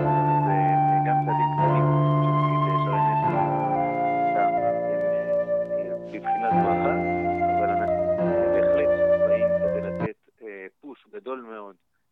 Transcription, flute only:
X:1
M:4/4
L:1/8
Q:1/4=72
K:Bb
V:1 name="Flute"
a g2 b c'3 a | g f2 d4 g | f3 e d3 c |]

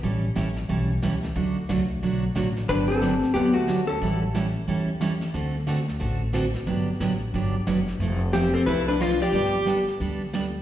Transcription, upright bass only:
X:1
M:4/4
L:1/8
Q:"Swing" 1/4=181
K:G
V:1 name="Upright bass" clef=bass
A,,,2 A,,,2 B,,,2 ^C,,2 | D,,2 C,,2 B,,,2 A,,,2 | G,,,4 D,,4 | A,,,4 E,,4 |
D,,4 A,,,4 | G,,,2 A,,,2 G,,,2 F,,,2 | =F,,,4 C,,4 | G,,,4 D,,4 |]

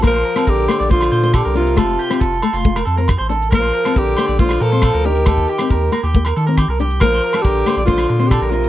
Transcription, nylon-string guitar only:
X:1
M:4/4
L:1/16
Q:1/4=138
K:Bb
V:1 name="Nylon-string guitar"
B,2 z C2 z B,2 B,2 z4 D2 | A,2 z C2 z A,2 A,2 z C2 z D2 | B,2 z C2 z B,2 B,2 z C2 z D2 | z3 C2 z B,2 B,2 z C2 z D2 |
B,2 z4 B,2 B,2 z C2 z D2 |]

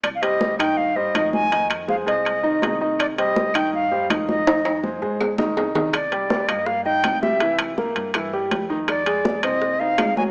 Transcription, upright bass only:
X:1
M:4/4
L:1/8
Q:1/4=163
K:Cm
V:1 name="Upright bass" clef=bass
C,,3 G,,3 F,,2- | F,,3 C,,3 C,,2- | C,,3 G,,3 F,,2- | F,,3 A,,3 C,,2- |
C,,3 G,,3 C,,2- | C,,3 G,,3 F,,2- | F,,3 C,,3 A,,,2 |]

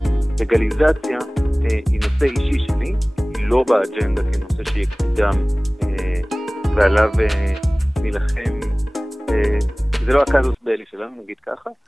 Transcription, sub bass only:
X:1
M:4/4
L:1/16
Q:1/4=91
K:Ab
V:1 name="Sub bass" clef=bass
A,,,3 A,,,3 z2 D,,3 C,,3 D,,2 | A,,,3 A,,,3 z2 B,,,3 A,,,3 B,,,2 | A,,,3 A,,,3 z2 D,,3 C,,3 D,,2 | A,,,3 A,,,3 z2 B,,,3 A,,,3 B,,,2 |]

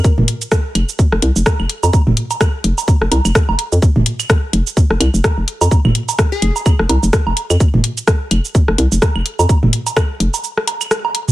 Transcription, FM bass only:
X:1
M:4/4
L:1/16
Q:"Swing 16ths" 1/4=127
K:Fm
V:1 name="FM bass" clef=bass
z F,,, z4 F,,, z2 F,,, C,, F,,, z F,,, z F,, | z F,,, z4 F,,, z2 F,,, C,, F,,, z F,,, z F,, | z F,,, z4 F,,, z2 F,,, C,, F,,, z F,,, z F,, | z F,,, z4 F,,, z2 F,,, C,, F,,, z F,,, z F,, |
z F,,, z4 F,,, z2 F,,, C,, F,,, z F,,, z F,, | z F,,, z4 F,,, z8 z |]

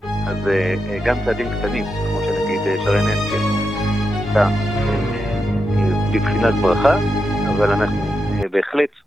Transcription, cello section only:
X:1
M:3/4
L:1/8
Q:1/4=128
K:G#dor
V:1 name="Cello section" clef=bass
G,,2 G,,2 G,,2 | G,,2 G,,2 G,,2 | G,,2 G,,2 G,,2 | G,,2 C, B,, A,, G,, |
G,,6- | G,,6 |]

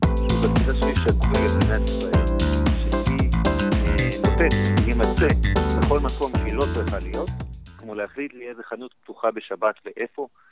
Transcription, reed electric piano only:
X:1
M:4/4
L:1/16
Q:1/4=114
K:Ador
V:1 name="Reed electric piano"
[A,CGB]6 [A,CGB] z3 [A,CGB]6 | [G,DEc]6 [G,DEc] z3 [G,DEc]6 | [G,B,FA]6 [G,B,FA] z3 [G,B,FA]4 z2 | [F,DEA]6 [F,DEA] z4 [F,DEA]4- [F,DEA] |]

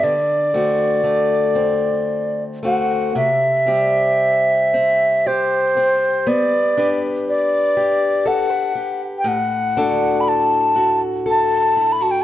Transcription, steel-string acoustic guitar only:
X:1
M:3/4
L:1/16
Q:1/4=59
K:Dmix
V:1 name="Steel-string acoustic guitar"
D,2 [A,CF]2 A,2 C4 [A,CF]2 | C,2 [G,CG]4 C2 G2 C2 | B,2 [DGB]4 G2 A B G2 | A,,2 [DFA]4 F2 A2 E F |]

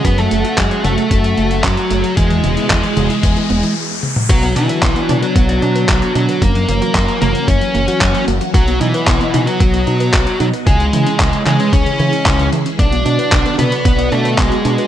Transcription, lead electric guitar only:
X:1
M:4/4
L:1/16
Q:1/4=113
K:Bdor
V:1 name="Lead electric guitar"
[B,B] [A,A]3 [G,G]2 [A,A]6 [F,F]4 | [G,G]12 z4 | [F,F]2 [E,E]4- [E,E] [F,F]6- [F,F] [F,F]2 | [^A,^A]6 [A,A]2 [Cc]6 z2 |
[F,F]2 [E,E]4- [E,E] [F,F]6- [F,F] [F,F]2 | [G,G]6 [G,G]2 [Cc]6 z2 | [Dd]6 [B,B]4 [A,A]2 [G,G]4 |]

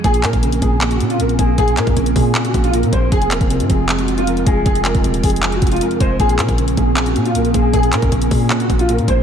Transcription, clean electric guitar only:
X:1
M:4/4
L:1/8
Q:1/4=156
K:Bbm
V:1 name="Clean electric guitar" clef=bass
B,, B,, D, B,, B,, B,, B,, B, | B,, B,, D, B,, B,, B,, B,, B, | F,, F,, C, F,, F,, F,, F,, A, | F,, F,, C, F,, F,, F,, F,, A, |
B,, B,, D, B,, B,, B,, B,, B, | B,, B,, D, B,, B,, B,, B,, B, |]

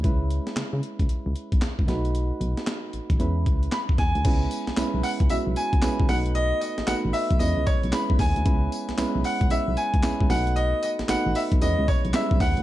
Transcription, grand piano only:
X:1
M:4/4
L:1/8
Q:"Swing 16ths" 1/4=114
K:C#m
V:1 name="Grand piano"
z8 | z6 b g- | g3 f e g2 f | d d f e d c b g- |
g3 f e g2 f | d d f e d c e f |]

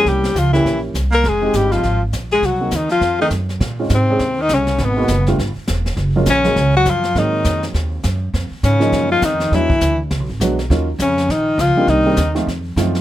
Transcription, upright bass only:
X:1
M:4/4
L:1/8
Q:"Swing" 1/4=203
K:Fm
V:1 name="Upright bass" clef=bass
C,,2 D,,2 B,,,2 C,,2 | F,,,2 G,,,2 A,,,2 B,,,2 | C,,2 E,,2 F,,2 _G,,2 | [K:Bbm] B,,2 A,,2 E,,2 C,,2 |
A,,,2 G,,,2 =G,,, z =E,,,2 | G,,,2 B,,,2 D,,2 G,,2 | A,,2 F,,2 E,,2 G,,2 | F,, z A,,2 G,,2 F,,2 |
=E,,2 =D,,2 (3_D,, =B,,, ^G,,, B,,,2 | E,,2 F,,2 B,,,2 D,, z | C,,2 E,,2 F,,2 G,,2 |]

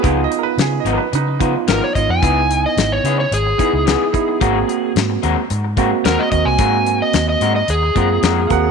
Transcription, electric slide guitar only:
X:1
M:4/4
L:1/16
Q:1/4=110
K:Db
V:1 name="Electric slide guitar"
z12 B d e a- | a3 e2 d2 d A8- | A4 z8 B e e a- | a3 e2 e2 e A8 |]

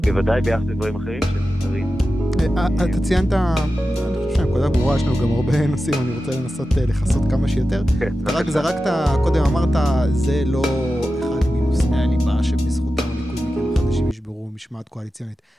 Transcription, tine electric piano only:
X:1
M:6/8
L:1/16
Q:3/8=51
K:F#mix
V:1 name="Tine electric piano"
z8 [A,C] [CE] [DF] [EG]- | [EG] z6 [Ac] [FA] G [DF] D- | D z8 z3 | z8 [Acf] [FA] [Ga] [DF]- |
[DF] z6 z [EG] [CE]2 [B,D]- | [B,D] z6 z [B,D] [^EG] [CE] [B,D] |]
V:2 name="Tine electric piano"
[E,G,B,D]12 | [F,A,B,CD]12 | [E,G,B,D]12 | [F,A,CD]12 |
[E,G,B,D]12 | [^E,A,B,=D^D]12 |]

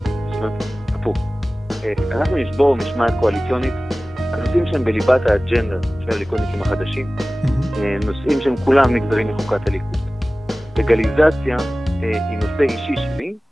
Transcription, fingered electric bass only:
X:1
M:4/4
L:1/8
Q:1/4=109
K:G#dor
V:1 name="Fingered electric bass" clef=bass
G,,,3 G,,,4 F,,,- | F,,,3 E,,,4 E,,, | F,,,3 E,,,4 F,,, | G,,,3 ^B,,,4 F,,, |
G,,,3 G,,,4 ^B,,, | C,,3 E,,4 B,,, |]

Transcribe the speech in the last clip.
זאת אומרת, הפוך. אה, אנחנו נשבור משמעת קואליציונית על נושאים שהם בליבת האג'נדה של הליכודניקים החדשים, mm-hmm. נושאים שהם כולם נגזרים מחוקת הליכוד. לגליזציה היא נושא אישי שלי,